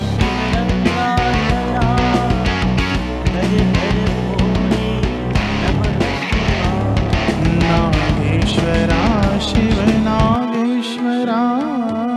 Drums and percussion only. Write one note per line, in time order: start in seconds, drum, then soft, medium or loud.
0.21 kick loud
0.21 open hi-hat medium
0.53 kick medium
0.69 kick medium
0.85 snare loud
0.85 open hi-hat soft
1.18 kick loud
1.34 kick loud
1.49 kick medium
1.49 open hi-hat soft
1.82 kick medium
1.98 kick loud
2.14 snare loud
2.14 open hi-hat medium
2.30 kick medium
2.46 kick loud
2.62 kick medium
2.78 kick loud
2.78 open hi-hat medium
2.95 kick medium
3.27 kick medium
3.42 snare medium
3.42 open hi-hat medium
3.59 kick medium
3.75 kick loud
3.91 kick medium
4.07 kick medium
4.07 open hi-hat medium
4.39 kick medium
4.55 kick medium
4.71 snare loud
4.71 open hi-hat medium
5.03 kick medium
5.36 kick loud
5.36 open hi-hat medium
5.68 kick medium
5.84 kick medium
6.00 snare loud
6.00 open hi-hat medium
6.32 kick loud
6.48 kick medium
6.64 kick medium
6.64 open hi-hat soft
6.97 kick medium
7.13 kick loud
7.28 snare loud
7.28 open hi-hat medium
7.45 kick medium
7.61 kick loud
7.77 kick medium
7.93 kick loud
7.93 open hi-hat medium
8.09 kick medium
8.42 kick medium
8.57 snare medium
8.57 open hi-hat soft
8.74 kick medium
8.90 kick loud
9.06 kick medium
9.23 kick medium
9.23 open hi-hat medium
9.55 kick medium
9.71 kick medium
9.87 snare loud
9.87 open hi-hat medium
10.20 kick medium